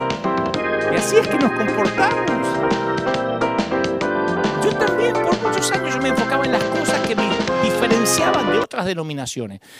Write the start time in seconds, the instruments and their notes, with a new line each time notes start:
Already playing: fingered electric bass C2, grand piano C3 C4 E4 G4 A#4, tonewheel organ E3 G3 A#3
0.10 fingered electric bass D#1, kick, snare
0.24 grand piano C4 E4 G4 C5, high tom
0.37 fingered electric bass E1, mid tom
0.46 floor tom
0.54 fingered electric bass F1, tonewheel organ D#3 G#3 G4 G#4 C5 D#5, grand piano C4 D#4 F4 G#4, kick, closed hi-hat
0.81 fingered electric bass G#1, closed hi-hat
0.89 grand piano C4 D#4 F4 G#4
0.97 fingered electric bass C2, tonewheel organ D#5, snare, closed hi-hat
1.24 tonewheel organ D#3 G3 G#3 G#4 C5 D#5, kick, closed hi-hat
1.33 grand piano C4 D#4 F4 G4
1.41 fingered electric bass A#1, kick, closed hi-hat
1.67 grand piano C4 D#4 F4 G4, closed hi-hat
1.84 fingered electric bass A#1, snare, closed hi-hat
1.97 grand piano C4 D#4 F4 A#4
2.11 fingered electric bass B1, kick, closed hi-hat
2.27 fingered electric bass C2, grand piano C3 C4 E4 G4 A#4, tonewheel organ E3 G3 A#3 E4 G4 C5, kick, closed hi-hat
2.54 fingered electric bass C#2, tonewheel organ E4 G4 A#4, closed hi-hat
2.63 grand piano C4 E4 G4 A#4
2.70 fingered electric bass C2, snare, closed hi-hat
2.97 kick, closed hi-hat
3.06 grand piano C4 E4 G4 C5, snare
3.14 fingered electric bass A#1, kick, closed hi-hat
3.41 grand piano C4 E4 G4 A#4, closed hi-hat
3.58 fingered electric bass F1, snare, closed hi-hat
3.71 grand piano C4 E4 G4 C5
3.84 fingered electric bass F#1, kick, closed hi-hat
4.00 fingered electric bass G1, grand piano G2 D4 F4 G4 B4, tonewheel organ F3 A3 B3 D4 G4, kick, closed hi-hat
4.28 fingered electric bass F2, closed hi-hat
4.36 grand piano D4 F4 G4 B4
4.44 fingered electric bass D2, snare, closed hi-hat
4.70 kick, closed hi-hat
4.80 grand piano D4 F4 G4 B4
4.87 fingered electric bass B1, tonewheel organ F3 A3 B3 D4 F4 B4, kick, closed hi-hat
5.15 grand piano D4 F4 G4 A4, tonewheel organ D5, closed hi-hat
5.31 fingered electric bass A#1, tonewheel organ D4 F4 B4, snare, closed hi-hat
5.45 grand piano D4 F4 G4 A4, snare
5.58 fingered electric bass B1, kick, closed hi-hat
5.74 fingered electric bass C2, grand piano C3 C4 E4 G4 C5, tonewheel organ E4 G4 C5, kick, closed hi-hat
6.01 fingered electric bass E2, closed hi-hat
6.09 grand piano C4 E4 G4 C5
6.17 fingered electric bass C2, snare, closed hi-hat
6.43 tonewheel organ E3 G3 C4, kick, closed hi-hat
6.52 grand piano C4 E4 G4 C5, snare
6.61 fingered electric bass A#1, kick, snare
6.74 snare
6.88 grand piano C4 E4 G4 C5, snare
6.96 snare
7.04 fingered electric bass D#1, kick, snare
7.18 grand piano C4 E4 G4 A#4, snare
7.31 fingered electric bass E1, horn section A#4, snare
7.39 snare
7.47 fingered electric bass F1, tonewheel organ F3 G#3 C4 G#4, grand piano C4 F4 G#4 C5, horn section F4 G#4 C5, kick, crash
7.74 ride
7.82 grand piano C4 F4 G#4 C5
7.90 fingered electric bass C2, horn section D#5, snare, ride
8.17 horn section F4 B4 D5, kick, ride
8.26 grand piano C4 F4 G#4 D#5
8.34 fingered electric bass G1, grand piano G2, tonewheel organ D3 G3 B3 F4, kick, ride
8.47 grand piano D4 F4 G4 B4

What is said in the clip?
Y así es que nos comportamos. Yo también por muchos años yo me enfocaba en las cosas que me diferenciaban de otras denominaciones,